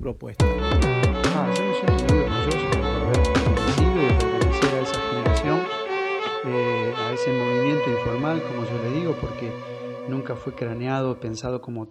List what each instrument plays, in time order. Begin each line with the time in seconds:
0.40 808-style bass B1, grand piano D3, string section B4 C#5 F#5 C#6, cello B4, kick, closed hi-hat
0.61 808-style bass C#2, grand piano F#3, cello A4
0.71 808-style bass D2, kick
0.82 808-style bass B2, grand piano B3, cello G4, closed hi-hat
1.03 808-style bass B1, grand piano C#4, kick, cross-stick, closed hi-hat
1.14 cello A4
1.24 808-style bass F#3, grand piano D4, snare, clap, closed hi-hat
1.45 grand piano C#4, cello B4
1.56 closed hi-hat
1.66 grand piano B3
1.87 808-style bass B1, cello F#4, kick, cross-stick
1.99 closed hi-hat
2.08 808-style bass B1, grand piano D3, cello B4, kick, closed hi-hat
2.30 808-style bass B2, cello A4
2.41 808-style bass B1
2.50 grand piano B3, cello G4, closed hi-hat
2.72 808-style bass B1, grand piano C#4, cross-stick, closed hi-hat
2.83 cello A4
2.94 grand piano D4
3.04 808-style bass B2
3.14 808-style bass D2, grand piano C#4, cello B4, kick, closed hi-hat
3.25 closed hi-hat
3.35 808-style bass B1, grand piano B3, snare, clap
3.46 808-style bass B1, kick
3.57 cello A4, cross-stick, open hi-hat
3.67 808-style bass D3, snare
3.78 grand piano C#3, cello F#4, string section A4 C#5, kick, closed hi-hat
3.99 grand piano F#3, cello G4
4.10 kick
4.20 grand piano A3, cello F#4, closed hi-hat
4.41 grand piano C#4, kick, cross-stick, closed hi-hat
4.52 cello G4
4.62 grand piano C#5, snare, clap, closed hi-hat
4.83 grand piano C#4, cello A4
4.94 closed hi-hat
5.04 grand piano A3
5.26 cello E4, kick, cross-stick
5.37 closed hi-hat
5.47 cello F#4
5.69 cello A4
5.89 cello G4
6.21 cello A4
6.53 cello B4
6.95 cello A4
7.16 string section B2 B3 C#5 D5, cello B4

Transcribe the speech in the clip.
propuesta? Ah, yo me siento muy orgulloso de haber pertenecido y de pertenecer a esa generación, eh, a ese movimiento informal, como yo le digo, porque nunca fue craneado, pensado como